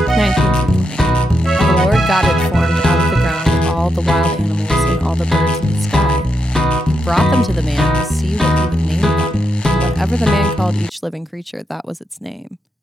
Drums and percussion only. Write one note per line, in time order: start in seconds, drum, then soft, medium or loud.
0.07 long guiro medium
0.37 high conga medium
0.37 short guiro medium
0.54 short guiro medium
0.68 high conga medium
0.68 low conga medium
0.68 long guiro medium
1.00 high conga medium
1.00 low conga medium
1.00 short guiro medium
1.15 short guiro medium
1.30 low conga medium
1.30 long guiro medium
1.61 high conga medium
1.61 short guiro medium
1.76 short guiro medium
1.92 high conga medium
1.92 low conga medium
1.92 long guiro medium
2.23 high conga medium
2.23 low conga medium
2.23 short guiro medium
2.38 short guiro medium
2.53 low conga medium
2.53 long guiro medium
2.84 high conga medium
2.84 short guiro medium
3.00 short guiro medium
3.15 low conga medium
3.15 long guiro medium
3.46 high conga medium
3.46 low conga medium
3.46 short guiro medium
3.62 short guiro medium
3.77 long guiro medium
4.08 high conga medium
4.08 short guiro medium
4.23 short guiro medium
4.39 long guiro medium
4.70 high conga medium
4.70 short guiro medium
4.85 short guiro medium
5.01 long guiro medium
5.31 high conga medium
5.31 short guiro medium
5.47 short guiro medium
5.62 high conga medium
5.62 long guiro medium
5.94 high conga medium
5.94 short guiro medium
6.09 short guiro medium
6.25 long guiro medium
6.55 high conga medium
6.55 short guiro medium
6.71 short guiro medium
6.86 high conga medium
6.86 long guiro medium
7.17 high conga medium
7.17 short guiro medium
7.33 short guiro medium
7.48 long guiro medium
7.79 high conga medium
7.79 short guiro medium
7.95 short guiro medium
8.10 long guiro medium
8.41 high conga medium
8.41 short guiro medium
8.56 short guiro medium
8.72 long guiro medium
9.03 high conga medium
9.03 short guiro medium
9.18 short guiro medium
9.34 long guiro medium
9.65 high conga medium
9.65 short guiro medium
9.80 short guiro medium
9.96 long guiro medium
10.27 high conga medium
10.27 short guiro medium
10.43 short guiro medium
10.58 long guiro medium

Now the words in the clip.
19 through 20. Now the Lord God had formed out of the ground all the wild animals and all the birds in the sky. He brought them to the man to see what he would name them. And whatever the man called each living creature, that was its name.